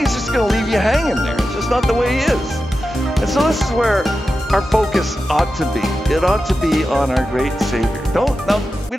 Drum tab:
HH |x-x-x-x-x-x-x-x-|x-x-x-x-x-x-----|x-xx--xxx-xx--ox|x-xx--xxx-xx--ox|
SD |----o-------o---|----o-------oooo|----o-------o---|----o-------o---|
BD |o---o---o---o---|o---o---o---o---|o-----o-o-o-----|o-----o-o-o-----|

HH |x-xx--xxx-xx--ox|
SD |----o-------o---|
BD |o-----o-o-o-----|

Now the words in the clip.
he's just going to leave you hanging there. It's just not the way he is. And so this is where our focus ought to be. It ought to be on our great Savior. Don't now we